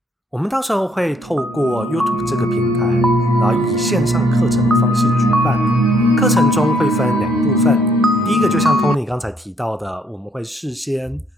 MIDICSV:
0, 0, Header, 1, 3, 480
1, 0, Start_track
1, 0, Tempo, 416667
1, 620, Time_signature, 4, 2, 24, 8
1, 10305, End_track
2, 0, Start_track
2, 0, Title_t, "Synth bell"
2, 0, Program_c, 0, 98
2, 1585, Note_on_c, 0, 87, 89
2, 2259, Note_off_c, 0, 87, 0
2, 2307, Note_on_c, 0, 85, 85
2, 2531, Note_off_c, 0, 85, 0
2, 3500, Note_on_c, 0, 83, 86
2, 3951, Note_off_c, 0, 83, 0
2, 5424, Note_on_c, 0, 87, 80
2, 6098, Note_off_c, 0, 87, 0
2, 6142, Note_on_c, 0, 85, 82
2, 6369, Note_off_c, 0, 85, 0
2, 7335, Note_on_c, 0, 83, 81
2, 8251, Note_off_c, 0, 83, 0
2, 9260, Note_on_c, 0, 87, 96
2, 9936, Note_off_c, 0, 87, 0
2, 9972, Note_on_c, 0, 85, 82
2, 10203, Note_off_c, 0, 85, 0
2, 10305, End_track
3, 0, Start_track
3, 0, Title_t, "Ambient pad"
3, 0, Program_c, 1, 92
3, 618, Note_on_c, 1, 47, 80
3, 618, Note_on_c, 1, 56, 73
3, 618, Note_on_c, 1, 65, 87
3, 619, Note_on_c, 1, 58, 73
3, 4420, Note_off_c, 1, 65, 0
3, 4459, Note_on_c, 1, 63, 88
3, 8252, Note_off_c, 1, 47, 0
3, 8261, Note_off_c, 1, 63, 0
3, 8296, Note_on_c, 1, 66, 86
3, 8297, Note_on_c, 1, 51, 77
3, 10305, Note_off_c, 1, 51, 0
3, 10305, Note_off_c, 1, 56, 0
3, 10305, Note_off_c, 1, 58, 0
3, 10305, Note_off_c, 1, 66, 0
3, 10305, End_track
0, 0, End_of_file